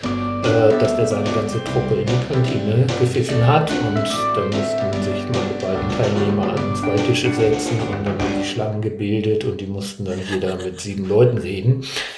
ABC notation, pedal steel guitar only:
X:1
M:4/4
L:1/8
Q:"Swing" 1/4=147
K:G
V:1 name="Pedal steel guitar"
d2 f e2 d2 c- | c3 z4 z | d2 f e d c e2 | d6 z2 |
d g2 f4 z | g z6 z |]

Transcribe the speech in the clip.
dass der seine ganze Truppe in die Kantine gepfiffen hat. Und dann mussten sich meine beiden Teilnehmer an zwei Tische setzen und dann haben sich Schlangen gebildet und die mussten dann jeder mit sieben Leuten reden